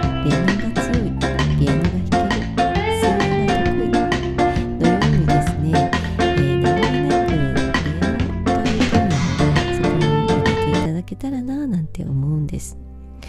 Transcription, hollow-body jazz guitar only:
X:1
M:4/4
L:1/16
Q:"Swing" 1/4=132
K:F
V:1 name="Hollow-body jazz guitar"
z2 [G,CE] z3 [G,CE] z3 [G,CE] z3 [G,CE] z | z2 [A,CF] z3 [A,CF] z3 [A,CF] z3 [A,CF] z | z2 [B,DF] z3 [B,DF] z3 [B,DF] z3 [B,DF] z | z2 [A,CF] z3 [A,CF] z3 [A,CF] z3 [A,CF] z |
z2 [G,CE] z3 [G,CE] z3 [A,CF] z3 [A,CF] z | z2 [F,A,D] z3 [F,A,D] z3 [F,A,D] z3 [F,A,D] z |]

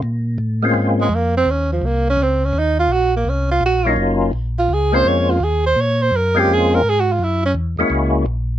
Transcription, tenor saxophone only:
X:1
M:4/4
L:1/8
Q:"Swing" 1/4=167
K:Bbm
V:1 name="Tenor saxophone"
z4 z A, B, C | D F, B, D C D E F | G B, D F G2 z2 | z F A c d F A c |
d c B =G A B (3A _G F | _F D z6 |]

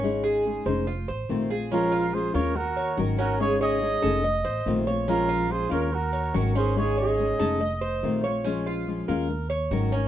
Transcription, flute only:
X:1
M:4/4
L:1/8
Q:1/4=142
K:Bbm
V:1 name="Flute"
z8 | F2 A B G2 z G | A A3 z4 | F2 A B G2 z A |
A A3 z4 | z8 |]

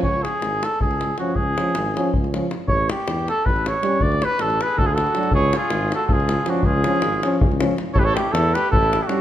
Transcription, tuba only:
X:1
M:7/8
L:1/8
Q:1/4=159
K:none
V:1 name="Tuba" clef=bass
^C,,2 ^G,,,2 C,,3 | ^C,,2 ^G,,,2 C,,3 | A,,,2 E,,2 A,,,3 | D,,2 A,,,2 D,,3 |
^C,,2 ^G,,,2 C,,3 | ^C,,2 ^G,,,2 C,,3 | A,,,2 E,,2 A,,,3 |]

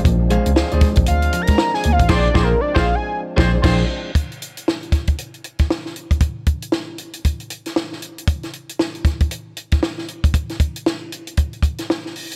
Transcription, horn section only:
X:1
M:4/4
L:1/16
Q:"Swing 16ths" 1/4=116
K:Bbmix
V:1 name="Horn section"
z16 | [CFAc]2 [CFAc]2 z [CFAc]2 z3 [CFAc]2 [CFAc]2 z2 | z16 | z16 |
z16 | z16 |]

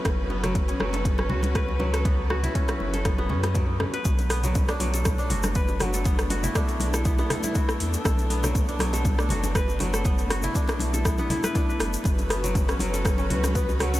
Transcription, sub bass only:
X:1
M:4/4
L:1/8
Q:"Swing 16ths" 1/4=120
K:Bm
V:1 name="Sub bass" clef=bass
F,,,3 F,,,2 C,,3- | C,,2 z F,,,2 F,,2 z | B,,,3 B,,,2 F,,,3- | F,,,2 z B,,,2 z2 E,, |
B,,,3 B,,,2 F,,,3- | F,,,2 z B,,,2 z2 F,,, | F,,,3 F,,,2 C,,3 |]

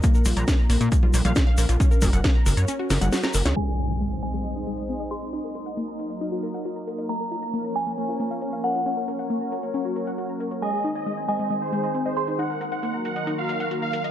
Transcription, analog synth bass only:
X:1
M:4/4
L:1/16
Q:1/4=136
K:Abmix
V:1 name="Analog synth bass" clef=bass
z2 B,,, B,,, z2 B,,, B,, z2 B,,, B,,, z2 B,,, B,,, | z2 G,,, G,,, z2 G,,, G,, z2 G,,, G,,, z2 G,,, D,, | z16 | z16 |
z16 | z16 | z16 | z16 |]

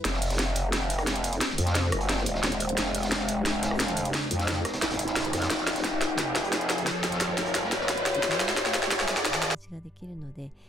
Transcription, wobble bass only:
X:1
M:4/4
L:1/8
Q:1/4=176
K:Fm
V:1 name="Wobble bass" clef=bass
F,,,8 | z F,,2 _G,,,2 E,,,3 | F,,,8 | z F,,2 z A,,,3 F,, |
F,,,8 | z F,,2 F,,,2 E,,,3 | F,,,8 |]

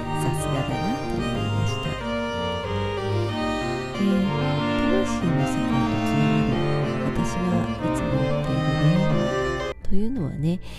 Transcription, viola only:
X:1
M:3/4
L:1/16
Q:1/4=93
K:Eb
V:1 name="Viola"
G F E D E2 F G A B A c | B4 A2 G F E2 F G | F2 B, C D3 B, C3 B, | =A,4 F,2 A,2 B,4 |
[K:Cm] E D C B, C2 D E F G F A |]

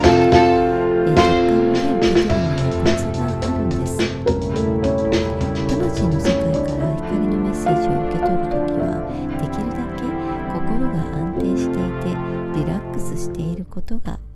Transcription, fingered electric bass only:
X:1
M:4/4
L:1/16
Q:1/4=106
K:F
V:1 name="Fingered electric bass" clef=bass
F,,,2 F,,,2 z4 F,,,2 z6 | F,,,3 F,,,3 F,,,2 F,,,6 E,,,2 | E,,,4 E,,,6 E,,,4 ^C,,2 | z16 |
z16 | z16 |]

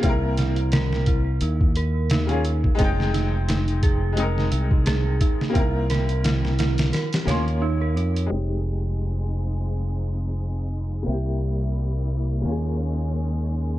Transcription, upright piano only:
X:1
M:4/4
L:1/16
Q:"Swing 16ths" 1/4=87
K:Fm
V:1 name="Upright piano"
[B,C=EB]8 z4 z [B,DFA] z2 | [A,CEg]8 [A,CEB]8 | [B,C=EB]8 z2 [B,DFc']2 z4 | [A,CEG]16 |
[B,C=EG]8 [B,DFA]8 |]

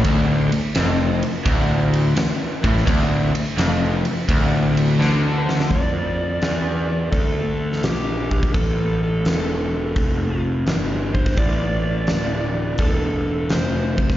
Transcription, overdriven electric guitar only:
X:1
M:4/4
L:1/8
Q:"Swing" 1/4=85
K:Dm
V:1 name="Overdriven electric guitar" clef=bass
D,, z F,, z D,,2 z A,, | D,, z F,, z D,,2 D,2 | z8 | z8 |
z8 |]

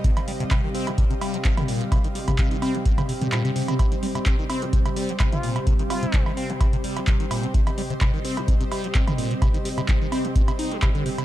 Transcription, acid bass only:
X:1
M:4/4
L:1/16
Q:"Swing 16ths" 1/4=128
K:Cm
V:1 name="Acid bass" clef=bass
C, E, G, C, C, E, C C, C, C, G, F, C, E, B,, C, | C, E, G, C, C, E, C C, C, C, C, C, B,, C, C, C | C, E, G, C, C, E, C C, C, C, G, F, C, E, B,, C, | C, E, G, C, C, E, C C, C, C, G, F, C, E, B,, C, |
C, E, G, C, C, E, C C, C, C, G, F, C, E, B,, C, | C, E, G, C, C, E, C C, C, C, E G, C, D, C, C, |]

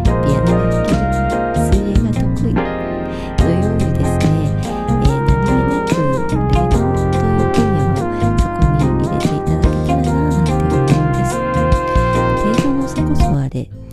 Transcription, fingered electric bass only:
X:1
M:4/4
L:1/16
Q:"Swing 16ths" 1/4=72
K:Fm
V:1 name="Fingered electric bass" clef=bass
B,,,4 C,,2 z E,, z B,, B,,, B,,, z4 | F,,,4 A,,,2 z C,, z C,,2 z3 C,,2 | F,,,4 G,,,2 z A,,, z C,,2 z2 E,, E,,2- | E,,4 C,,2 z E,, z B,,,2 z3 E,,2 |]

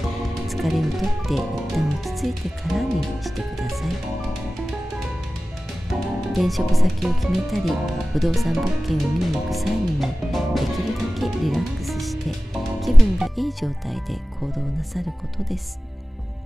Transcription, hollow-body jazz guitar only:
X:1
M:4/4
L:1/8
Q:"Swing" 1/4=181
K:Ebm
V:1 name="Hollow-body jazz guitar"
z3 F (3G F G A c | =c B A =G _G2 z2 | z3 F A A d2 | z3 =E ^G G =B2 |
z3 G =G G d2 | z2 [Cc] [Dd] [=D=d]2 [B,B] z | z2 [B,B] [Dd] [Ee]2 [B,B] z | z4 f e =d c |
d c B A G B, D E- | E z6 g |]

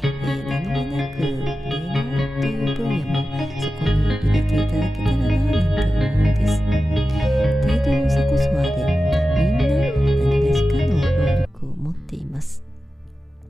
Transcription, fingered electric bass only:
X:1
M:4/4
L:1/16
Q:1/4=126
K:Db
V:1 name="Fingered electric bass" clef=bass
z16 | z16 | A,,,2 z A,,,6- A,,, B,,,2 A,,,2 G,,,2 | A,,,2 z A,,,4- A,,, E,,2 C,,2 C,,2 D,,2 |
D,,2 z D,,6- D,, F,,2 E,,2 C,,2 | D,,2 z D,,4- D,, A,,,2 F,,,2 F,,,2 G,,,2 |]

